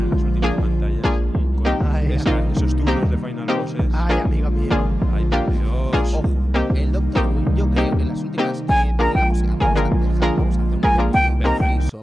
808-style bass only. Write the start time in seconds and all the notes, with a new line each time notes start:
0.12 A#1
0.58 A#1
1.04 A#1
1.35 C2
1.80 C2
2.26 A#1
2.57 C2
3.03 D2
3.79 A#1
4.25 A#1
4.71 G#1
5.02 A#1
5.48 A#1
5.93 A#1
6.24 C2
6.70 C2
7.16 A#1
7.47 C2
7.92 D2
8.69 A#1
9.15 A#1
9.61 G#1
9.92 A#1
10.38 A#1
10.84 A#1
11.14 C2
11.60 C2